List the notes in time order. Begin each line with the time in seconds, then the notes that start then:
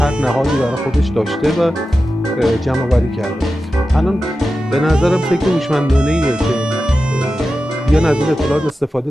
Already playing: A1 A2 E3 A4
0.26 A2 E3 C#4 G4 B4, closed hi-hat
0.44 E2 A2 F#3, snare, closed hi-hat
0.48 C#5
0.75 A2 F#3 C#4 G4 C#5, closed hi-hat
0.94 G2 A2 E3, kick, closed hi-hat
1.25 A2 E3 C#4 G4 B4, closed hi-hat
1.43 F#2 A2 F#3, snare, closed hi-hat
1.75 A2 F#3 C#4 G4 A4, closed hi-hat
1.93 A1 A2 E3, kick, closed hi-hat
2.24 A2 E3 C#4 G4 B4, closed hi-hat
2.42 E2 A2 F#3, snare, closed hi-hat
2.74 A2 F#3 C#4 G4 B4, closed hi-hat
2.91 G2 A2 E3, kick, closed hi-hat
3.23 A2 E3 C#4 G4 B4, closed hi-hat
3.40 E2 A2 F#3, snare, closed hi-hat
3.73 A2 F#3 C#4 G4 B4, kick, closed hi-hat
3.89 D2 D3 A3, kick, closed hi-hat
4.22 D3 A3 E4 F#4 C5, snare, closed hi-hat
4.40 A2 D3 B3, snare, closed hi-hat
4.45 F#4
4.71 D3 B3 E4 F#4 C5, closed hi-hat
4.90 C3 D3 A3, kick, closed hi-hat
4.94 A4
5.20 D3 A3 E4 F#4 C5, closed hi-hat
5.40 B2 D3 B3 D5, snare, closed hi-hat
5.71 D3 B3 E4 F#4 B4, closed hi-hat
5.89 D2 D3 A3, kick, closed hi-hat
5.95 E5
6.21 D3 A3 E4 F#4 C5, snare, closed hi-hat
6.39 A2 D3 B3, snare, closed hi-hat
6.43 D5
6.70 D3 B3 E4 F#4 C5, closed hi-hat
6.89 C3 D3 A3, kick, closed hi-hat
6.94 C5
7.21 D3 A3 E4 F#4 C5, closed hi-hat
7.26 E5
7.38 B2 D3 B3, snare, closed hi-hat
7.44 D5
7.69 D3 B3 E4 F#4 C5, closed hi-hat
7.88 A1 A2 E3, kick, closed hi-hat
7.92 A4
8.20 A2 E3 C#4 G4 B4, snare, closed hi-hat
8.38 E2 A2 F#3, snare, closed hi-hat
8.42 C#5